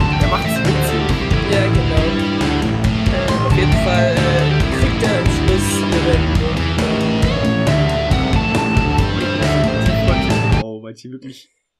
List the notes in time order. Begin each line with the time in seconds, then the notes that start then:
0.00 D2 D3 A5
0.12 G5
0.21 A1 A2 E5, kick, ride
0.35 G5
0.42 A1 A2 E5, ride
0.56 C5
0.64 D2 D3 A4, snare, ride
0.75 C5
0.87 A4, ride
1.01 G4
1.09 C2 C3 E4, kick, ride
1.21 G4
1.30 A1 A2 E4, kick, ride
1.52 A1 A2 E4, snare, ride
1.75 D2 D3, kick, ride
1.97 G2 G3, kick, ride
2.19 ride
2.41 D2 D3, snare, ride
2.62 A1 A2, ride
2.84 A1 A2, kick, ride
3.06 C2 C3, kick, ride
3.28 A1 A2 C6, snare, ride
3.50 D2 D3 A5, kick, ride
3.63 G5
3.72 A1 A2 E5, kick, ride
3.87 G5
3.94 A1 A2 E5, ride
4.08 C5
4.16 D2 D3 A4, snare, ride
4.29 C5
4.38 A4, ride
4.51 G4
4.60 C2 C3 E4, kick, ride
4.72 G4
4.81 A1 A2 E4, kick, ride
5.04 A1 A2 E4, snare, ride
5.25 D2 D3, kick, ride
5.48 G2 G3, kick, ride
5.70 ride
5.92 D2 D3, snare, ride
6.03 snare
6.13 D#2 D#3, kick, ride
6.35 C2 C3, kick, ride
6.56 E2 E3, ride
6.77 A1 A2, snare, ride
7.00 ride
7.22 A1 A2 A3 C#4 E4 A4 C#5, kick, ride
7.44 A1 A2, ride
7.66 D2 D3 E5, snare, ride
7.89 ride
8.10 C2 C3 F#5, kick, ride
8.33 A1 A2 A5, kick, ride
8.53 A1 A2, snare, ride
8.58 A5
8.74 D2 D3, kick, ride
8.98 G2 G3, kick, ride
9.20 C5, ride
9.41 D2 D3 E5, snare, ride
9.54 snare
9.63 A1 A2, ride
9.68 C5
9.85 A1 A2, kick, ride
9.90 E5
10.07 C2 C3, kick, ride
10.11 G5
10.30 A1 A2 A5, snare, ride
10.52 D2 D3 A5, kick, ride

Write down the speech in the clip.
er macht's witzig. Ja, genau. Äh, auf jeden Fall äh, kriegt er am Schluss ihre Nummer. Genau. Und dann freut er sich und sie freut sich auch, weil sie wirklich